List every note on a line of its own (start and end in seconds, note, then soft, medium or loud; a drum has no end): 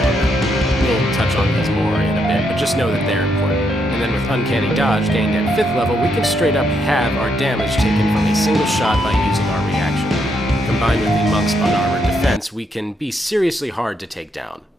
0.03 0.22 C2 loud
0.03 0.21 C3 loud
0.03 0.22 G3 loud
0.03 0.23 C4 loud
0.03 1.35 C5 medium
0.03 kick loud
0.03 crash medium
0.23 0.41 C2 medium
0.23 0.41 C3 loud
0.23 0.42 G3 medium
0.23 0.42 C4 medium
0.23 kick loud
0.23 crash medium
0.41 0.60 C2 loud
0.41 0.60 C3 medium
0.41 0.61 G3 medium
0.41 0.62 C4 loud
0.41 snare loud
0.41 crash loud
0.61 0.80 C2 medium
0.61 0.79 C3 medium
0.61 0.80 G3 medium
0.61 0.81 C4 loud
0.61 kick medium
0.61 crash medium
0.71 kick medium
0.81 0.98 C2 medium
0.81 0.99 C3 medium
0.81 1.00 G3 loud
0.81 1.00 C4 loud
0.81 kick loud
0.81 snare medium
0.99 1.17 C2 medium
0.99 1.17 C3 medium
0.99 1.18 G3 medium
0.99 1.19 C4 loud
0.99 high tom medium
1.17 1.37 C2 loud
1.17 1.37 C3 medium
1.17 1.38 G3 loud
1.17 1.38 C4 loud
1.17 mid tom loud
1.37 1.56 A1 medium
1.37 1.57 C3 medium
1.37 1.57 G3 loud
1.37 1.57 C4 loud
1.37 1.44 B4 medium
1.37 floor tom medium
1.56 1.71 G#1 loud
1.56 2.15 G#2 medium
1.56 2.16 D#3 medium
1.56 1.98 C5 medium
1.61 2.14 G#3 medium
1.77 1.91 G#1 medium
1.95 2.24 D#2 medium
1.95 2.23 D#5 medium
2.15 2.34 G#2 medium
2.15 2.35 D#3 medium
2.15 2.34 G#3 medium
2.24 2.33 F5 medium
2.34 2.49 F1 medium
2.34 2.92 F2 medium
2.34 2.93 C3 loud
2.34 2.93 E5 medium
2.38 2.94 F3 loud
2.55 2.69 F1 medium
2.74 2.88 F#1 loud
2.93 3.07 G1 medium
2.93 3.49 G2 medium
2.93 3.51 D3 loud
2.93 3.52 G3 loud
2.93 3.10 D5 medium
3.11 3.27 G1 medium
3.11 3.52 D5 medium
3.33 3.47 G1 medium
3.50 3.91 D2 medium
3.50 3.89 G2 medium
3.50 3.90 D3 medium
3.50 3.91 G3 medium
3.50 3.69 B4 medium
3.70 4.06 C5 medium
3.90 4.05 C2 medium
3.90 4.47 C3 medium
3.90 4.48 G3 medium
3.90 4.47 C4 loud
4.10 4.24 C2 medium
4.30 4.44 C3 medium
4.48 4.63 G1 medium
4.48 4.68 G3 medium
4.48 4.67 C4 medium
4.52 4.69 C3 medium
4.68 4.83 G#1 loud
4.68 5.25 G#2 medium
4.68 5.26 D#3 loud
4.68 5.25 G#3 loud
4.68 5.09 C5 medium
4.88 5.02 G#1 medium
5.08 5.35 D#2 medium
5.08 5.47 D#5 medium
5.26 5.44 G#2 medium
5.26 5.45 D#3 medium
5.26 5.44 G#3 medium
5.45 5.60 F1 medium
5.45 6.02 F2 medium
5.45 6.03 C3 medium
5.45 6.04 F3 medium
5.45 6.20 F5 medium
5.67 5.80 F1 medium
5.86 5.99 F1 loud
6.03 6.18 G1 medium
6.03 6.60 G2 medium
6.03 6.61 D3 medium
6.03 6.62 G3 medium
6.23 6.37 G1 loud
6.23 7.35 D5 medium
6.43 6.57 G1 medium
6.61 6.90 D2 medium
6.61 6.99 G2 medium
6.61 6.99 D3 medium
6.61 7.00 G3 medium
7.00 7.15 C2 medium
7.00 7.57 C3 medium
7.00 7.58 G3 medium
7.00 7.56 C4 medium
7.20 7.34 C2 medium
7.39 7.53 C3 medium
7.57 7.72 C2 medium
7.57 7.78 C3 medium
7.57 7.77 G3 medium
7.57 7.76 C4 medium
7.57 7.79 E5 medium
7.76 7.92 G#1 loud
7.76 8.34 G#2 medium
7.76 8.35 D#3 medium
7.76 8.34 G#3 loud
7.76 8.15 G#5 medium
7.76 kick loud
7.76 crash medium
7.97 8.11 G#1 medium
8.16 8.44 D#2 medium
8.16 8.45 G#5 medium
8.16 open hi-hat medium
8.35 8.53 G#2 medium
8.35 8.55 D#3 medium
8.35 8.54 G#3 medium
8.46 8.56 G#5 medium
8.54 8.69 F1 medium
8.54 9.12 F2 medium
8.54 9.13 C3 medium
8.54 8.86 A5 loud
8.54 snare loud
8.54 open hi-hat medium
8.58 9.14 F3 loud
8.75 8.89 F1 medium
8.85 9.15 B5 medium
8.94 9.08 F2 loud
8.94 kick medium
8.94 open hi-hat medium
9.13 9.28 G1 medium
9.13 9.69 G2 medium
9.13 9.71 D3 loud
9.13 9.72 G3 loud
9.13 9.34 A5 medium
9.13 kick loud
9.33 9.47 G1 loud
9.33 9.73 G5 loud
9.33 open hi-hat medium
9.53 9.66 G1 medium
9.71 10.00 D2 medium
9.71 10.09 G2 medium
9.71 10.09 D3 medium
9.71 10.10 G3 medium
9.71 10.09 G5 medium
9.71 open hi-hat medium
10.10 10.25 C2 medium
10.10 10.67 C3 medium
10.10 10.68 G3 loud
10.10 10.67 C4 loud
10.10 snare loud
10.10 open hi-hat medium
10.31 10.45 C2 medium
10.49 10.63 C3 loud
10.49 kick medium
10.49 open hi-hat medium
10.68 10.83 C2 loud
10.68 10.88 C3 medium
10.68 10.88 G3 medium
10.68 10.87 C4 medium
10.87 11.02 G#1 medium
10.87 11.45 G#2 loud
10.87 11.46 D#3 loud
10.87 11.06 D#5 loud
10.87 kick medium
10.87 open hi-hat medium
10.91 11.44 G#3 medium
11.06 11.22 G#1 medium
11.06 11.25 F5 loud
11.26 11.55 D#2 medium
11.26 11.63 D#5 medium
11.26 open hi-hat medium
11.45 11.64 G#2 medium
11.45 11.65 D#3 medium
11.45 11.64 G#3 medium
11.64 11.80 F1 medium
11.64 12.22 F2 medium
11.64 12.23 C3 medium
11.64 12.01 F5 loud
11.64 snare loud
11.64 open hi-hat medium
11.68 12.24 F3 loud
11.85 11.99 F1 medium
12.04 12.19 F2 loud
12.04 12.22 E5 loud
12.04 kick medium
12.04 open hi-hat medium
12.22 12.37 G1 loud
12.22 12.37 G2 loud
12.22 12.37 D3 medium
12.22 12.37 G3 loud
12.22 12.37 D5 medium
12.22 kick loud
12.22 crash loud